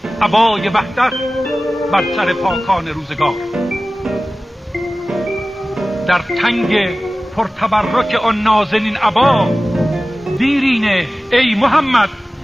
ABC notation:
X:1
M:4/4
L:1/8
Q:"Swing" 1/4=116
K:Fmix
V:1 name="Tonewheel organ"
z4 [Cc] [DABd]2 [CF_Ac]- | [CF_Ac] [B,B] z2 F2 G2 | z2 F2 G2 z2 | F2 ^F2 z4 |
[K:Bb] z3 [B,,F,A,CD]3 z2 |]
V:2 name="Hollow-body jazz guitar"
[B,,F,A,D] z [B,,F,A,D] z4 z | z4 z [G,,F,=B,D] z [C,G,_B,E] | z3 [C,G,B,E] z2 [C,G,B,E] z | z [D,A,C^F] z4 [=F,CEA] z |
[K:Bb] z3 [E,E] [D,D] [E,E] [F,F] [_G,_G] |]